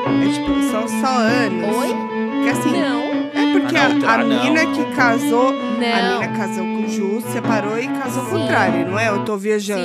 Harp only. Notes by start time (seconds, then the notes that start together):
Already playing: A4 B4
0.03 C#5
0.25 D5
0.46 C#5
0.68 B4
0.88 A4
1.08 A4
1.29 C#5
1.59 A4
1.69 B4
1.90 A4
2.09 A4
2.31 C#5
2.51 B4
2.71 C#5
2.91 D5
3.13 C#5
3.36 D5
3.54 C#5
3.74 D5
3.95 C#5
4.15 C#5
4.35 B4
4.57 C#5
4.78 B4
4.99 C#5
5.18 D5
5.39 C#5
5.79 A4
6.00 G4
6.20 A4
7.22 B3
7.44 C#4
7.86 C#4
8.04 B3
8.25 A3
8.46 A3
8.67 C#4
8.88 A3
9.08 B3